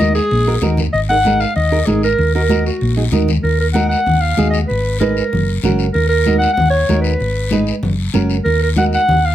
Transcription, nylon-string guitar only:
0.00 0.16 D#4 medium
0.00 0.16 F#4 medium
0.00 0.16 A#4 medium
0.47 0.52 D#4 medium
0.47 0.52 F#4 medium
0.47 0.53 A#4 medium
0.62 0.79 D#4 medium
0.62 0.79 F#4 medium
0.62 0.79 A#4 medium
1.09 1.15 D#4 medium
1.09 1.15 G#4 medium
1.09 1.15 A#4 medium
1.25 1.41 D#4 medium
1.25 1.42 G#4 medium
1.25 1.42 A#4 medium
1.72 1.77 D#4 medium
1.72 1.77 G#4 medium
1.72 1.77 A#4 medium
1.87 2.04 D#4 medium
1.87 2.04 G#4 medium
1.87 2.04 A#4 medium
2.35 2.40 D#4 medium
2.35 2.40 F#4 medium
2.35 2.40 A#4 medium
2.49 2.66 D#4 medium
2.49 2.66 F#4 medium
2.49 2.67 A#4 medium
2.96 3.02 D#4 medium
2.96 3.02 F#4 medium
2.96 3.03 G#4 medium
3.12 3.29 D#4 medium
3.12 3.29 F#4 medium
3.12 3.29 A#4 medium
3.75 3.97 D#4 medium
3.75 3.97 F#4 medium
3.75 3.97 A#4 medium
4.38 4.60 D#4 medium
4.38 4.60 F#4 medium
4.38 4.60 G#4 medium
5.00 5.22 D#4 medium
5.00 5.23 G#4 medium
5.00 5.23 B4 medium
5.64 5.85 C#4 medium
5.64 5.86 F#4 medium
5.64 5.86 A#4 medium
6.27 6.48 D#4 medium
6.27 6.48 F#4 medium
6.27 6.49 A#4 medium
6.89 7.11 D#4 medium
6.89 7.11 F#4 medium
6.89 7.11 A#4 medium
7.52 7.74 D#4 medium
7.52 7.74 G#4 medium
7.52 7.74 B4 medium
8.13 8.36 C#4 medium
8.13 8.36 F#4 medium
8.13 8.36 A#4 medium
8.77 8.99 D#4 medium
8.77 8.99 F#4 medium
8.77 8.99 A#4 medium

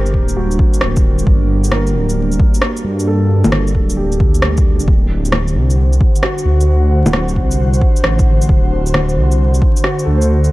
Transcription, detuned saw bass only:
0.00 0.15 G1 medium
0.14 0.58 D1 loud
0.82 1.26 D1 medium
1.27 1.96 G1 loud
1.94 2.38 D1 loud
2.85 3.43 G2 medium
3.45 3.76 G1 medium
3.75 4.21 D1 loud
4.20 4.81 D2 medium
4.80 4.87 D1 medium
4.87 5.56 D1 medium
5.55 5.99 C2 loud
6.45 7.04 D2 medium
7.05 7.38 D1 medium
7.36 7.80 C2 loud
8.03 8.48 A1 medium
8.49 9.18 D1 medium
9.16 9.60 C2 loud
10.07 10.52 D2 medium

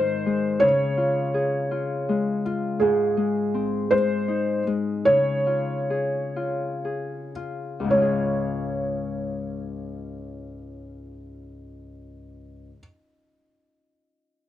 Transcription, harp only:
0.00 0.66 G#2 medium
0.00 0.66 D#3 soft
0.00 0.67 C4 soft
0.00 0.67 F4 soft
0.26 0.66 G#3 soft
0.61 2.86 C#3 medium
0.97 1.71 F4 soft
1.34 3.62 G#4 soft
1.71 2.45 F4 soft
2.09 2.86 G#3 soft
2.45 4.98 F4 soft
2.81 5.11 G#2 medium
3.17 3.90 G#3 soft
3.54 5.12 C4 soft
3.91 4.66 G#3 soft
4.28 6.98 D#4 soft
4.67 5.11 G#3 soft
5.06 7.88 C#3 medium
5.47 6.36 F4 soft
5.90 6.84 G#4 soft
6.36 7.35 F4 soft
6.85 8.01 G#4 soft
7.36 7.97 F4 soft
7.80 12.68 C#2 soft
7.84 12.72 G#2 soft
7.89 12.77 C#3 soft
7.93 12.81 G#3 soft
7.97 12.85 F4 soft
8.01 12.89 G#4 soft

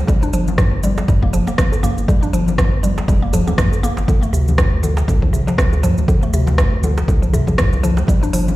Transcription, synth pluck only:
0.08 0.22 G3 medium
0.23 0.32 D4 medium
0.33 0.46 F3 loud
0.83 0.96 G3 medium
1.08 1.22 G3 medium
1.23 1.32 A#3 medium
1.33 1.46 F3 medium
1.48 1.57 A#3 medium
1.83 1.96 A#3 loud
2.08 2.22 G3 medium
2.22 2.32 D4 medium
2.33 2.46 F3 loud
2.83 2.96 G3 medium
3.08 3.22 G3 medium
3.22 3.32 A#3 medium
3.34 3.46 F3 loud
3.47 3.57 A#3 medium
3.83 3.96 A#3 loud
4.08 4.22 D3 medium
4.23 4.32 A3 medium
4.33 4.46 C3 loud
4.83 4.96 D3 medium
5.08 5.22 D3 medium
5.22 5.32 F3 medium
5.33 5.46 C3 loud
5.47 5.57 F3 medium
5.83 5.96 F3 loud
6.08 6.22 D3 medium
6.23 6.32 A3 medium
6.34 6.46 C3 loud
6.84 6.96 D3 medium
7.08 7.22 D3 medium
7.22 7.32 F3 medium
7.34 7.46 C3 loud
7.48 7.57 F3 medium
7.83 7.96 F3 loud
8.08 8.22 G3 medium
8.23 8.32 D4 medium
8.33 8.46 F3 loud

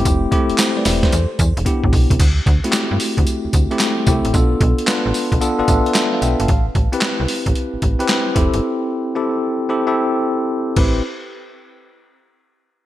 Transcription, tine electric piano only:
0.00 0.29 A3 medium
0.00 0.29 C4 medium
0.00 0.29 E4 medium
0.00 0.29 G4 loud
0.31 0.95 A3 loud
0.31 0.95 C4 medium
0.31 0.96 E4 medium
0.31 0.96 G4 loud
0.59 0.76 C5 medium
0.59 0.76 E5 medium
0.77 1.02 B4 medium
0.77 1.02 D5 medium
1.04 1.29 A4 medium
1.04 1.29 C5 medium
1.65 2.16 B3 medium
1.65 2.16 D4 medium
1.65 2.16 E4 medium
1.65 2.17 G4 loud
2.64 3.59 A3 loud
2.64 3.59 C4 medium
2.64 3.59 E4 medium
2.64 2.69 F#4 medium
2.71 3.63 G4 loud
3.71 4.04 A3 loud
3.71 4.05 C4 loud
3.71 4.05 E4 medium
3.71 4.05 G4 loud
4.07 4.32 A3 medium
4.07 4.32 C4 medium
4.07 4.32 E4 medium
4.07 4.33 G4 medium
4.33 4.84 B3 loud
4.33 4.84 D4 medium
4.33 4.84 F4 medium
4.33 4.85 A4 loud
4.87 5.37 B3 loud
4.87 5.38 D4 medium
4.87 5.38 F4 medium
4.87 5.38 B4 loud
5.41 5.57 B3 loud
5.41 5.57 D4 medium
5.41 5.57 F4 medium
5.41 5.57 A4 loud
5.59 6.48 B3 loud
5.59 6.48 D4 loud
5.59 6.48 F4 medium
5.59 6.49 A4 loud
5.69 5.85 E5 medium
5.86 5.95 B4 medium
5.86 5.94 D5 medium
5.95 6.12 E5 medium
6.13 6.22 D5 medium
6.13 6.21 F5 medium
6.22 6.39 E5 medium
6.22 6.39 G5 medium
6.40 6.65 F5 medium
6.40 6.65 A5 medium
6.92 7.87 C4 loud
6.92 7.87 E4 medium
6.92 7.88 G4 loud
6.92 7.88 B4 loud
7.99 8.33 C4 loud
7.99 8.33 E4 medium
7.99 8.33 G4 medium
7.99 8.33 B4 loud
8.35 9.11 C4 loud
8.35 9.11 E4 medium
8.35 9.11 G4 medium
8.35 9.11 A4 medium
9.16 9.66 C4 loud
9.16 9.66 E4 medium
9.16 9.66 G4 loud
9.16 9.67 A4 loud
9.69 9.85 C4 loud
9.69 9.86 E4 medium
9.69 9.86 G4 medium
9.69 9.86 A4 loud
9.87 10.75 C4 loud
9.87 10.75 E4 loud
9.87 10.76 G4 loud
9.87 10.77 A4 loud
10.76 11.01 C4 medium
10.76 11.02 E4 medium
10.76 11.02 G4 medium
10.76 11.02 B4 medium

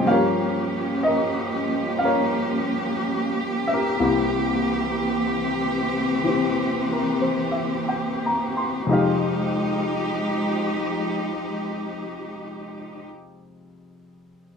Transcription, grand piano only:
0.00 3.98 G2 soft
0.00 3.99 F3 soft
0.05 3.99 A#3 soft
0.05 4.02 C#4 soft
0.05 1.04 F5 medium
0.11 3.72 G4 soft
0.11 1.06 A#4 medium
0.11 1.95 C#5 medium
1.03 2.03 A#4 soft
1.03 2.01 D#5 medium
1.99 3.73 F5 medium
2.04 3.72 A#4 medium
2.04 4.00 C#5 medium
3.67 7.47 E5 medium
3.74 4.00 G4 soft
3.74 6.91 A#4 medium
4.00 8.88 C2 soft
4.00 8.86 C3 soft
4.00 8.88 A#3 soft
4.00 8.88 E4 soft
4.00 6.26 G4 medium
6.24 8.87 E3 soft
6.24 8.88 C4 soft
6.24 8.88 G4 soft
6.93 7.29 A#4 soft
7.21 7.66 C5 soft
7.52 8.16 E5 soft
7.89 8.47 G5 soft
8.26 8.65 A#5 soft
8.57 9.05 C6 soft
8.87 13.04 F2 soft
8.87 13.04 C3 soft
8.87 13.05 G#3 soft
8.87 13.05 D#4 soft
8.87 13.06 G4 medium
8.93 13.05 F5 medium

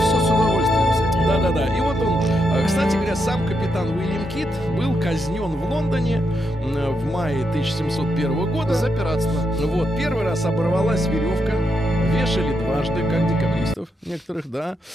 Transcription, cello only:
2.59 3.06 G3 medium
3.05 4.97 E3 medium
4.96 5.90 D3 medium
5.90 6.85 D3 medium
6.84 8.75 E3 medium
10.59 10.66 A3 medium
10.64 11.51 G3 medium
11.51 11.59 G3 medium
11.58 12.53 E3 medium
12.52 13.74 D3 medium

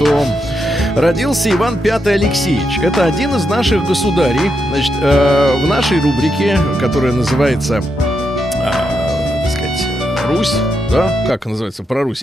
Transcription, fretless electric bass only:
0.00 0.39 A1 medium
0.43 1.11 A1 medium
1.15 2.23 A1 medium
2.23 2.73 C#2 medium
2.76 3.27 C#2 loud
3.31 3.99 F#2 medium
4.03 5.07 C#2 loud
5.11 5.61 D2 loud
5.65 6.15 D2 loud
6.20 6.88 F#2 medium
6.92 7.96 D2 loud
8.00 8.50 B1 loud
8.55 9.09 B1 loud
9.09 9.77 D2 medium
9.81 10.49 B1 loud
10.53 11.30 A1 medium

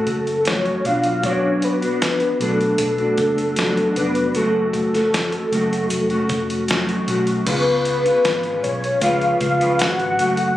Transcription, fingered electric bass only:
0.07 0.69 F#1 medium
0.85 1.94 B1 medium
2.40 2.71 B1 medium
2.79 3.10 B1 medium
3.18 3.81 F#1 medium
3.96 4.27 F1 medium
4.36 5.29 F#1 loud
5.52 5.83 F#1 medium
5.91 6.22 F1 medium
6.30 6.92 F1 medium
7.07 7.39 B1 medium
7.47 8.09 C#2 loud
8.25 8.56 G#1 medium
8.63 8.94 B1 medium
9.02 9.33 C#2 medium
9.41 9.82 C#2 medium
9.80 10.11 G#1 medium
10.19 10.57 F#1 medium

